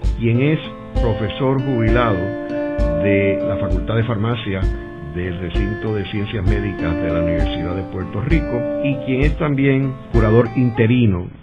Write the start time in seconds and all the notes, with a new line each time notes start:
Already playing: F4 A4 D5
0.01 D2, kick
0.34 C4
0.64 A3
0.95 D3 C4, kick
1.58 D4
1.87 D2 F4, kick
2.49 D4
2.79 D3 A3, kick
3.40 A3
3.70 D2, kick
4.01 A3
4.31 A3
4.62 D3 F4, kick
5.24 C4
5.54 D2 F4, kick
5.87 G4
6.15 A3
6.46 D3 F4, kick
6.79 D4
7.09 F4
7.38 D2 G4, kick
7.70 C4
8.01 A3
8.30 D3 D4, kick
8.92 C4
9.21 D2, kick
9.54 C4
9.83 A3
10.13 D3 F4, kick
10.45 G4
10.77 A4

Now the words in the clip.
quien es profesor jubilado de la Facultad de Farmacia del recinto de ciencias médicas de la Universidad de Puerto Rico y quien es también curador interino